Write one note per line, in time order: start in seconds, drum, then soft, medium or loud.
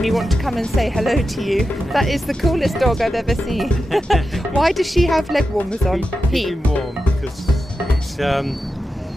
0.09 bombo rim soft
0.09 djembe tone medium
0.09 high conga medium
0.21 bombo rim medium
0.31 bombo low medium
0.31 cowbell soft
0.31 low conga medium
0.31 djembe bass medium
0.31 shekere medium
0.42 high conga soft
0.42 shekere soft
0.53 djembe slap medium
0.64 shekere soft
0.74 bombo low medium
0.74 cowbell soft
0.74 low conga medium
0.74 djembe bass medium
0.74 shekere soft
0.95 djembe slap soft
0.95 high conga medium
0.95 djembe tone medium
0.95 shekere medium
1.06 bombo rim medium
1.06 cowbell soft
1.16 bombo low medium
1.16 djembe slap medium
1.16 high conga soft
1.16 low conga medium
1.16 djembe bass medium
1.28 high conga soft
1.28 shekere soft
1.38 cowbell soft
1.59 bombo low medium
1.59 low conga medium
1.59 djembe bass medium
1.59 shekere medium
1.70 cowbell medium
1.70 djembe slap medium
1.80 bombo rim soft
1.80 djembe tone medium
1.80 high conga medium
1.91 bombo rim medium
2.01 bombo low medium
2.01 cowbell soft
2.01 djembe bass medium
2.01 low conga medium
2.01 shekere medium
2.12 high conga soft
2.12 shekere soft
2.23 djembe slap medium
2.33 shekere soft
2.43 bombo low medium
2.43 cowbell soft
2.43 djembe bass medium
2.43 low conga medium
2.43 shekere soft
2.65 djembe slap soft
2.65 high conga medium
2.65 djembe tone medium
2.65 shekere medium
2.75 bombo rim medium
2.75 cowbell soft
2.86 bombo low medium
2.86 djembe slap medium
2.86 high conga soft
2.86 low conga medium
2.86 djembe bass medium
2.96 high conga soft
2.96 shekere soft
3.07 cowbell soft
3.28 bombo low medium
3.28 low conga medium
3.28 djembe bass medium
3.28 shekere medium
3.39 cowbell medium
3.39 djembe slap soft
3.49 bombo rim soft
3.49 djembe tone medium
3.49 high conga medium
3.60 bombo rim medium
3.70 bombo low medium
3.70 cowbell soft
3.70 low conga medium
3.70 djembe bass medium
3.70 shekere soft
3.81 high conga soft
3.81 shekere soft
3.92 djembe slap medium
4.03 shekere soft
4.13 bombo low medium
4.13 cowbell soft
4.13 low conga medium
4.13 djembe bass medium
4.13 shekere soft
4.34 djembe slap soft
4.34 djembe tone medium
4.34 high conga medium
4.34 shekere medium
4.45 bombo rim medium
4.45 cowbell soft
4.55 bombo low medium
4.55 djembe slap medium
4.55 high conga soft
4.55 low conga medium
4.55 djembe bass medium
4.66 high conga soft
4.66 shekere soft
4.76 cowbell soft
4.97 bombo rim soft
4.97 bombo low medium
4.97 djembe bass medium
4.97 low conga medium
4.97 shekere medium
5.08 cowbell medium
5.08 djembe slap medium
5.18 bombo rim soft
5.18 djembe slap soft
5.18 djembe tone medium
5.18 high conga medium
5.29 bombo rim medium
5.29 high conga soft
5.39 bombo low medium
5.39 cowbell soft
5.39 djembe slap soft
5.39 djembe bass medium
5.39 low conga medium
5.39 shekere medium
5.50 bombo rim soft
5.50 djembe slap soft
5.50 high conga soft
5.60 bombo rim soft
5.60 djembe slap medium
5.71 high conga soft
5.71 shekere soft
5.81 bombo rim soft
5.81 bombo low medium
5.81 cowbell soft
5.81 djembe slap soft
5.81 high conga soft
5.81 djembe bass medium
5.81 low conga medium
5.81 shekere soft
5.92 djembe slap soft
5.92 high conga soft
6.02 djembe tone medium
6.02 high conga medium
6.02 shekere medium
6.13 bombo rim medium
6.13 cowbell soft
6.13 high conga soft
6.23 bombo low medium
6.23 djembe slap medium
6.23 high conga soft
6.23 low conga medium
6.23 djembe bass medium
6.34 shekere soft
6.44 cowbell medium
6.44 djembe slap soft
6.44 high conga soft
6.44 shekere soft
6.65 bombo rim soft
6.65 bombo low loud
6.65 high conga soft
6.65 djembe tone medium
6.65 low conga medium
6.65 djembe bass medium
6.65 shekere medium
6.75 cowbell medium
6.75 djembe slap medium
6.75 high conga soft
6.96 bombo rim medium
6.96 high conga medium
7.06 bombo low loud
7.06 cowbell medium
7.06 djembe tone medium
7.06 djembe bass medium
7.06 low conga medium
7.06 shekere medium
7.27 djembe slap medium
7.27 shekere soft
7.38 high conga medium
7.38 shekere soft
7.48 bombo low loud
7.48 cowbell medium
7.48 djembe tone medium
7.48 djembe bass medium
7.48 low conga medium
7.48 shekere soft
7.59 shekere soft
7.70 bombo rim soft
7.70 shekere medium
7.80 bombo rim medium
7.80 cowbell medium
7.80 high conga medium
7.80 shekere soft
7.90 bombo low loud
7.90 djembe slap medium
7.90 djembe tone medium
7.90 high conga soft
7.90 djembe bass medium
7.90 low conga medium
8.01 bombo rim soft
8.01 shekere soft
8.11 high conga soft
8.22 djembe slap soft
8.22 high conga medium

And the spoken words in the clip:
me want to come and say hello to you. That is the coolest dog I've ever seen. Why does she have leg warmers on? Keep, keep him warm because it's um,